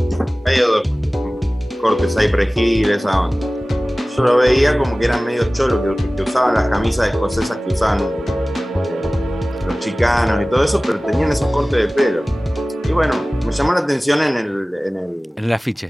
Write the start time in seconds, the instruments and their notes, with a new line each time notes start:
Already playing: fm electric piano D4 F#4 G#4 B4
0.00 fingered electric bass E2
0.27 kick, closed hi-hat
0.46 fingered electric bass E2, closed hi-hat
0.56 snare, clap, closed hi-hat
0.84 fingered electric bass D2, kick, closed hi-hat
1.03 kick, closed hi-hat
1.13 fm electric piano D4 F#4 G#4 B4, kick, closed hi-hat
1.32 muted fingered electric bass stroke
1.42 fingered electric bass B1, kick, closed hi-hat
1.61 closed hi-hat
1.70 snare, closed hi-hat
1.89 fm electric piano D4 F#4 G#4 B4, snare
1.99 fingered electric bass E2, fm electric piano D4 F#4 G#4 B4, snare, open hi-hat
2.18 fingered electric bass A1, snare, closed hi-hat
2.27 fingered electric bass B1, string section A3 B3 D4, kick, closed hi-hat
2.56 fm electric piano D4 F#4 A4 C#5, kick, closed hi-hat
2.75 fingered electric bass A1, closed hi-hat
2.84 snare, clap, closed hi-hat
3.13 fingered electric bass B1, kick, closed hi-hat
3.32 kick, closed hi-hat
3.41 fm electric piano D4 F#4 A4 C#5, closed hi-hat
3.61 muted fingered electric bass stroke
3.70 fingered electric bass F#1, fm electric piano D4 F#4 A4 C#5, kick, clap, closed hi-hat
3.89 closed hi-hat
3.99 snare, clap, closed hi-hat
4.17 fingered electric bass B2, fm electric piano D4 F#4 A4 C#5
4.27 closed hi-hat
4.46 fingered electric bass A1, fm electric piano D4 F#4 A4 C#5, closed hi-hat
4.56 fingered electric bass B1, kick, closed hi-hat
4.84 kick, closed hi-hat
5.03 fingered electric bass B1, closed hi-hat
5.13 snare, clap, closed hi-hat
5.41 fingered electric bass A1, kick, closed hi-hat
5.60 closed hi-hat
5.70 fm electric piano D4 F#4 A4 D5, kick, closed hi-hat
5.89 muted fingered electric bass stroke
5.99 fingered electric bass F#1, kick, clap, closed hi-hat
6.18 closed hi-hat
6.27 snare, clap, closed hi-hat
6.46 fm electric piano D4 F#4 A4 C#5
6.56 fingered electric bass B1, fm electric piano D4 F#4 A4 C#5, kick, closed hi-hat
6.75 fingered electric bass E1, closed hi-hat
6.84 fingered electric bass F#1, string section F#3 C#4 E4 A#4, kick, closed hi-hat
7.13 fm electric piano E4 G#4 A#4 C#5, kick, closed hi-hat
7.32 fingered electric bass E1, closed hi-hat
7.42 snare, clap, closed hi-hat
7.70 fingered electric bass F#1, kick, closed hi-hat
7.89 kick, closed hi-hat
7.99 fm electric piano E4 G#4 A#4 C#5, closed hi-hat
8.18 muted fingered electric bass stroke
8.27 fingered electric bass C#2, fm electric piano E4 G#4 A#4 C#5, kick, clap, closed hi-hat
8.46 closed hi-hat
8.56 snare, clap, closed hi-hat
8.75 fingered electric bass F#2, fm electric piano E4 G#4 A#4 C#5
8.84 closed hi-hat
9.03 fingered electric bass E1, fm electric piano E4 G#4 A#4 C#5, closed hi-hat
9.13 fingered electric bass F#1, kick, closed hi-hat
9.42 kick, closed hi-hat
9.61 fingered electric bass F#1, closed hi-hat
9.70 snare, clap, closed hi-hat
9.99 fingered electric bass E1, kick, closed hi-hat
10.17 kick, closed hi-hat
10.27 fm electric piano E4 G#4 A#4 C#5, kick, closed hi-hat
10.46 muted fingered electric bass stroke
10.56 fingered electric bass C#2, kick, clap, closed hi-hat
10.75 closed hi-hat
10.84 snare, clap, closed hi-hat
11.03 fm electric piano E4 G#4 A#4 E5
11.13 fingered electric bass E2, fm electric piano E4 G#4 A#4 C#5, kick, snare, open hi-hat
11.32 fingered electric bass A#1, closed hi-hat
11.42 fingered electric bass B1, string section A3 B3 D4, fm electric piano D4 F#4 A4 C#5, kick, closed hi-hat, crash
11.70 kick, closed hi-hat
11.89 muted fingered electric bass stroke, closed hi-hat
11.99 fm electric piano D4 F#4 A4 C#5, snare, clap, closed hi-hat
12.27 fingered electric bass A1, kick, closed hi-hat
12.46 kick, closed hi-hat
12.56 fm electric piano D4 F#4 A4 C#5, closed hi-hat
12.85 fingered electric bass B1, kick, clap, closed hi-hat
13.03 closed hi-hat
13.13 fm electric piano D4 F#4 A4 C#5, snare, clap, closed hi-hat
13.32 fingered electric bass B1
13.42 fingered electric bass G#1, closed hi-hat
13.60 fingered electric bass A1, closed hi-hat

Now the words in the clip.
medio de- cortes ahí prejil, esa onda. Yo lo veía como que eran medio cholo, que, que usaban las camisas escocesas que usaban eh, los chicanos y todo eso, pero tenían esos cortes de pelo. Y bueno, me llamó la atención en el, en el, En el afiche.